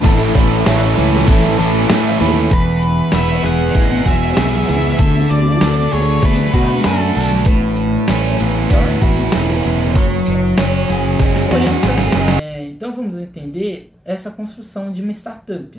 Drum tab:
CC |x---x---x---x---|----------------|----------------|----------------|
HH |----------------|o-o-o-o-o-o-o-o-|o-o-o-o-o-o-o-o-|o-o-o-o-o-o-o-o-|
SD |----o----o--o---|----o-------o---|----o-------o---|----o-------o---|
BD |o-o-----o-------|o-------o-o-----|o-------o-o-----|o-------o-o-----|

CC |----------------|
HH |o-o-o-o-o-o-o-o-|
SD |----o---oooooooo|
BD |o-------o-------|